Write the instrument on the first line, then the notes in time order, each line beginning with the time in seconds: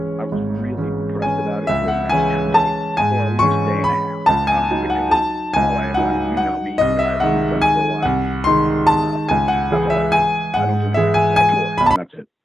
grand piano
Already playing: E3 G#3 C#4 E4 C#5
0.32 G#1 G#2
0.77 E3 G#3 C#4
1.22 E3 G#3 C#4 G#5
1.67 C#2 E5
1.88 F#5
2.09 E3 G#3 C#4 G#5
2.54 A5
2.97 G#2 G#5
3.39 E3 G#3 C#4 C#6
3.84 B5
4.26 C#2 A5
4.47 G#5
4.71 F#3 D#4
4.90 F#5
5.11 A5
5.54 C#2 G#5
5.94 F#3 D#4 F#5
6.37 F#5
6.78 C2 D#5
6.99 E5
7.20 D#3 G#3 D#4 F#5
7.62 G#5
8.02 C2 F#5
8.44 D#3 G#3 D#4 C6
8.87 A5
9.29 C#2 G#5
9.48 F#5
9.71 E3 G#3 G#4
9.90 E5
10.12 G#5
10.54 G#2 F#5
10.94 E3 G#3 G#4 E5
11.14 G#5
11.36 G#5
11.78 B1 B5
11.86 A5
11.91 B5